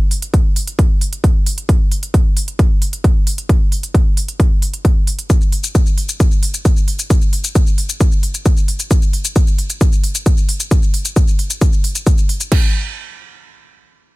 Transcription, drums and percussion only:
0.11 open hi-hat
0.22 closed hi-hat
0.34 kick, closed hi-hat
0.56 open hi-hat
0.67 closed hi-hat
0.79 kick, closed hi-hat
1.01 open hi-hat
1.13 closed hi-hat
1.24 kick, closed hi-hat
1.46 open hi-hat
1.58 closed hi-hat
1.69 kick, closed hi-hat
1.92 open hi-hat
2.03 closed hi-hat
2.14 kick, closed hi-hat
2.37 open hi-hat
2.48 closed hi-hat
2.59 kick, closed hi-hat
2.82 open hi-hat
2.93 closed hi-hat
3.04 kick, closed hi-hat
3.27 open hi-hat
3.38 closed hi-hat
3.49 kick, closed hi-hat
3.72 open hi-hat
3.83 closed hi-hat
3.95 kick, closed hi-hat
4.17 open hi-hat
4.28 closed hi-hat
4.40 kick, closed hi-hat
4.62 open hi-hat
4.74 closed hi-hat
4.85 kick, closed hi-hat
5.07 open hi-hat
5.19 closed hi-hat
5.30 kick, closed hi-hat, shaker
5.41 shaker
5.52 open hi-hat
5.64 closed hi-hat, shaker
5.75 kick, closed hi-hat, shaker
5.86 shaker
5.98 open hi-hat
6.09 closed hi-hat, shaker
6.20 kick, closed hi-hat, shaker
6.31 shaker
6.43 open hi-hat
6.54 closed hi-hat, shaker
6.65 kick, closed hi-hat, shaker
6.77 shaker
6.88 open hi-hat
6.99 closed hi-hat, shaker
7.10 kick, closed hi-hat, shaker
7.22 shaker
7.33 open hi-hat
7.44 closed hi-hat, shaker
7.55 kick, closed hi-hat, shaker
7.67 shaker
7.78 open hi-hat
7.89 closed hi-hat, shaker
8.01 kick, closed hi-hat, shaker
8.12 shaker
8.23 open hi-hat
8.34 closed hi-hat, shaker
8.46 kick, closed hi-hat, shaker
8.57 shaker
8.68 open hi-hat
8.80 closed hi-hat, shaker
8.91 kick, closed hi-hat, shaker
9.02 shaker
9.13 open hi-hat
9.25 closed hi-hat, shaker
9.36 kick, closed hi-hat, shaker
9.47 shaker
9.58 open hi-hat
9.70 closed hi-hat, shaker
9.81 kick, closed hi-hat, shaker
9.92 shaker
10.04 open hi-hat
10.15 closed hi-hat, shaker
10.26 kick, closed hi-hat, shaker
10.37 shaker
10.49 open hi-hat
10.60 closed hi-hat, shaker
10.71 kick, closed hi-hat, shaker
10.83 shaker
10.94 open hi-hat
11.05 closed hi-hat, shaker
11.16 kick, closed hi-hat, shaker
11.28 shaker
11.39 open hi-hat
11.50 closed hi-hat, shaker
11.61 kick, closed hi-hat, shaker
11.73 shaker
11.84 open hi-hat
11.95 closed hi-hat, shaker
12.07 kick, closed hi-hat, shaker
12.18 shaker
12.29 open hi-hat
12.40 closed hi-hat, shaker
12.52 kick, crash

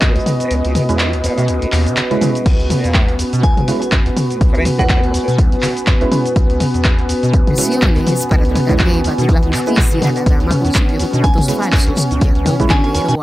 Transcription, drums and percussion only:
0.01 kick, clap, closed hi-hat, shaker
0.16 closed hi-hat
0.26 open hi-hat, mid tom, shaker
0.40 closed hi-hat, shaker
0.51 closed hi-hat, shaker
0.65 closed hi-hat
0.75 open hi-hat, mid tom, shaker
0.89 closed hi-hat, shaker
0.99 clap, closed hi-hat, shaker
1.13 closed hi-hat
1.24 open hi-hat, shaker
1.38 closed hi-hat, shaker
1.48 closed hi-hat, shaker
1.62 closed hi-hat
1.72 clap, open hi-hat, shaker
1.86 closed hi-hat, shaker
1.97 clap, closed hi-hat, shaker
2.11 closed hi-hat
2.21 open hi-hat, mid tom, shaker
2.35 closed hi-hat, shaker
2.46 kick, closed hi-hat, crash, shaker
2.60 closed hi-hat
2.70 open hi-hat, mid tom, shaker
2.84 closed hi-hat, shaker
2.94 kick, clap, closed hi-hat, shaker
3.08 closed hi-hat
3.19 open hi-hat, shaker
3.33 closed hi-hat, shaker
3.43 kick, closed hi-hat, shaker
3.57 closed hi-hat, mid tom
3.68 open hi-hat, shaker
3.82 closed hi-hat, shaker
3.92 kick, clap, closed hi-hat, shaker
4.06 closed hi-hat
4.17 open hi-hat, mid tom, shaker
4.30 closed hi-hat, shaker
4.41 kick, closed hi-hat, shaker
4.55 closed hi-hat
4.65 open hi-hat, mid tom, shaker
4.79 kick, closed hi-hat, shaker
4.89 kick, clap, closed hi-hat, shaker
5.04 closed hi-hat
5.14 open hi-hat, shaker
5.28 closed hi-hat, shaker
5.38 kick, closed hi-hat, shaker
5.52 closed hi-hat
5.62 clap, open hi-hat, shaker
5.77 closed hi-hat, shaker
5.87 kick, clap, closed hi-hat, shaker
6.01 closed hi-hat
6.12 open hi-hat, mid tom, shaker
6.26 closed hi-hat, shaker
6.36 kick, closed hi-hat, shaker
6.50 closed hi-hat
6.60 open hi-hat, mid tom, shaker
6.74 closed hi-hat, shaker
6.84 kick, clap, closed hi-hat, shaker
6.99 closed hi-hat
7.09 open hi-hat, shaker
7.23 closed hi-hat, shaker
7.34 kick, closed hi-hat, shaker
7.47 closed hi-hat, mid tom
7.58 open hi-hat, shaker
7.72 closed hi-hat, shaker
7.82 kick, clap, closed hi-hat, shaker
7.96 closed hi-hat
8.07 open hi-hat, mid tom, shaker
8.21 closed hi-hat, shaker
8.31 kick, closed hi-hat, shaker
8.45 closed hi-hat
8.55 open hi-hat, mid tom, shaker
8.69 kick, closed hi-hat, shaker
8.79 kick, clap, closed hi-hat, shaker
8.94 closed hi-hat
9.04 open hi-hat, shaker
9.18 closed hi-hat, shaker
9.29 kick, closed hi-hat, shaker
9.43 closed hi-hat
9.53 clap, open hi-hat, shaker
9.67 closed hi-hat, shaker
9.77 kick, clap, closed hi-hat, shaker
9.91 closed hi-hat
10.02 open hi-hat, mid tom, shaker
10.16 closed hi-hat, shaker
10.26 kick, closed hi-hat, shaker
10.40 closed hi-hat
10.51 open hi-hat, mid tom, shaker
10.65 closed hi-hat, shaker
10.75 kick, clap, closed hi-hat, shaker
10.89 closed hi-hat
10.99 open hi-hat, shaker
11.13 closed hi-hat, shaker
11.24 kick, closed hi-hat, shaker
11.38 closed hi-hat, mid tom
11.48 open hi-hat, shaker
11.62 closed hi-hat, shaker
11.72 kick, clap, closed hi-hat, shaker
11.87 closed hi-hat
11.97 open hi-hat, mid tom, shaker
12.11 closed hi-hat, shaker
12.21 kick, closed hi-hat, shaker
12.35 closed hi-hat
12.46 open hi-hat, mid tom, shaker
12.60 kick, closed hi-hat, shaker
12.70 kick, clap, closed hi-hat, shaker
12.84 closed hi-hat
12.95 open hi-hat, shaker
13.08 closed hi-hat, shaker

